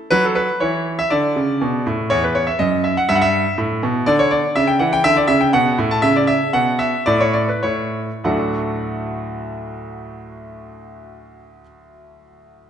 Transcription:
0.10 F#3 B4
0.25 A4
0.35 B4
0.60 E3 C#5
0.99 E5
1.10 D3 D5
1.36 C#3
1.61 B2
1.86 A2
2.10 E2 C#5
2.24 B4
2.35 C#5
2.47 E5
2.59 F#2 D#5
2.84 E5
2.97 F#5
3.09 G2 E5
3.15 F#5
3.21 E5
3.58 A2
3.83 B2
4.06 D3 D5
4.19 C#5
4.31 D5
4.56 C#3 E5
4.67 G5
4.79 E3 F#5
4.93 G5
5.04 D3 E5
5.16 D5
5.28 C#3 E5
5.41 G5
5.53 B2 F#5
5.78 A2
5.91 A5
6.02 C#3 E5
6.16 D5
6.27 E5
6.53 B2 F#5
6.79 E5
7.06 A2 D5
7.20 C#5
7.33 D5
7.48 B4
7.63 A2 C#5
8.24 D2 A2 F#3 A3 D4 F#4 F#5

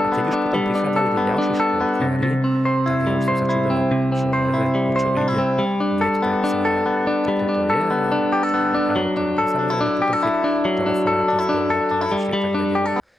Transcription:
Already playing: G3 B3 D4 A4
0.12 B3
0.33 D4
0.54 G3
0.75 D4
0.96 A4
1.17 B3
1.38 D4
1.60 A4
1.81 B3
2.02 C3
2.23 C3
2.44 C4
2.65 C5
2.86 E4
3.07 G3
3.28 C5
3.49 E4
3.70 C4
3.91 C3
4.12 C4
4.33 C5
4.54 E4
4.75 G3
4.96 C5
5.17 D4
5.28 E4
5.38 C4
5.59 G3
5.80 D4
6.01 A4
6.22 B3
6.44 D4
6.65 A4
6.86 B3
7.07 D4
7.28 G3
7.49 D4
7.70 A4
7.91 B3
8.12 D4
8.32 G4
8.43 A4
8.54 B3
8.74 D4
8.96 F#3
9.17 D4
9.38 A4
9.59 D4
9.70 E4
9.81 D4
10.02 G4
10.13 A4
10.23 E4
10.44 D4
10.65 F#3
10.86 D4
11.07 A4
11.28 D4
11.39 E4
11.49 D4
11.70 A4
11.91 D4
12.01 E4
12.12 G3
12.33 G3
12.54 D4
12.75 G4
12.86 A4
12.96 B3

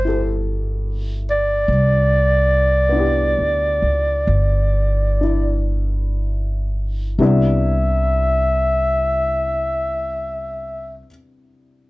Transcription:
Already playing: G1 B2 D4 C5
0.05 E4 G4 A4
1.30 D5
1.68 C2
2.89 B3 D4
2.96 E4 G4
3.38 D2
3.82 C#2
4.27 G1
5.21 D4 E4
7.18 C2 C3 G3 B3 D4 E4 E5

